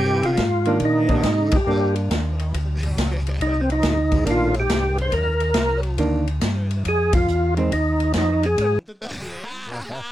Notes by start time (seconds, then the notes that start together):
Already playing: G2 C3 G4
0.23 F4, ride
0.37 G#2, kick, snare, hi-hat pedal, ride
0.65 D#3 A#3 D4, ride
0.80 A#2, kick, ride
0.85 D#4
1.09 D#3 A#3 D4, kick, ride
1.23 G#2, kick, snare, hi-hat pedal, ride
1.51 G#2, kick, ride
1.56 G4
1.67 G2 A#3 D4
1.96 ride
2.11 D#2, kick, snare, hi-hat pedal, ride
2.39 ride
2.54 D2, kick, ride
2.83 ride
2.97 C#2, kick, snare, hi-hat pedal, ride
3.27 ride
3.40 C2 D#4, kick, ride
3.61 C4
3.70 D#4, ride
3.83 D2, kick, snare, hi-hat pedal, ride
4.11 kick, ride
4.25 A#1 D#3 A#3 D4, kick, ride
4.31 F4
4.54 ride
4.60 G4
4.69 C2, kick, snare, hi-hat pedal, ride
4.98 C5, ride
5.12 D#2 A#4, kick, ride
5.40 ride
5.54 C2, kick, snare, hi-hat pedal, ride
5.83 ride
5.98 D2 D#3 A#3 D4, kick, ride
6.27 ride
6.41 G2, kick, snare, hi-hat pedal, ride
6.71 ride
6.85 F2 G#4, kick, ride
7.13 F4, kick, ride
7.28 E2, hi-hat pedal
7.57 D#3 G#3 C4, ride
7.72 D#2 D#4, kick, ride
8.00 ride
8.13 F2, kick, snare, hi-hat pedal, ride
8.18 D#4
8.43 G#4, ride
8.58 G#2, kick, ride